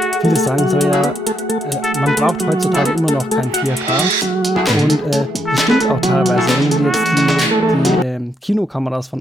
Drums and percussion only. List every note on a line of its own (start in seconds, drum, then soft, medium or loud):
0.02 closed hi-hat soft
0.13 closed hi-hat soft
0.25 closed hi-hat soft
0.35 closed hi-hat medium
0.47 closed hi-hat soft
0.58 closed hi-hat soft
0.70 closed hi-hat soft
0.81 closed hi-hat medium
0.93 closed hi-hat soft
1.04 closed hi-hat soft
1.15 closed hi-hat soft
1.27 closed hi-hat medium
1.39 closed hi-hat soft
1.50 closed hi-hat soft
1.61 closed hi-hat soft
1.72 closed hi-hat medium
1.84 closed hi-hat soft
1.94 closed hi-hat soft
2.06 closed hi-hat soft
2.17 closed hi-hat medium
2.29 closed hi-hat soft
2.40 closed hi-hat soft
2.52 closed hi-hat soft
2.63 closed hi-hat medium
2.74 closed hi-hat soft
2.85 closed hi-hat soft
2.98 closed hi-hat soft
3.08 closed hi-hat medium
3.20 closed hi-hat soft
3.31 closed hi-hat soft
3.43 closed hi-hat soft
3.54 closed hi-hat medium
3.66 closed hi-hat soft
3.77 closed hi-hat soft
3.88 closed hi-hat soft
3.99 closed hi-hat medium
4.11 closed hi-hat soft
4.22 kick loud
4.22 closed hi-hat medium
4.45 closed hi-hat medium
4.56 kick medium
4.67 snare loud
4.67 clap loud
4.67 closed hi-hat medium
4.79 closed hi-hat soft
4.90 closed hi-hat medium
5.13 kick loud
5.13 closed hi-hat medium
5.35 closed hi-hat medium
5.58 snare loud
5.58 clap loud
5.58 closed hi-hat medium
5.70 snare medium
5.80 closed hi-hat medium
6.03 kick loud
6.03 closed hi-hat medium
6.26 closed hi-hat medium
6.38 kick medium
6.49 snare loud
6.49 clap loud
6.49 closed hi-hat medium
6.61 snare medium
6.71 closed hi-hat medium
6.94 kick loud
6.94 closed hi-hat medium
7.06 closed hi-hat soft
7.17 snare soft
7.17 closed hi-hat medium
7.28 snare loud
7.39 clap loud
7.39 closed hi-hat medium
7.85 snare soft
7.85 closed hi-hat medium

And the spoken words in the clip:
Viele sagen so, ja, äh, man braucht heutzutage immer noch kein 4K. Mhm. Und äh, das stimmt auch teilweise, wenn du dir jetzt die, die äh, Kinokameras von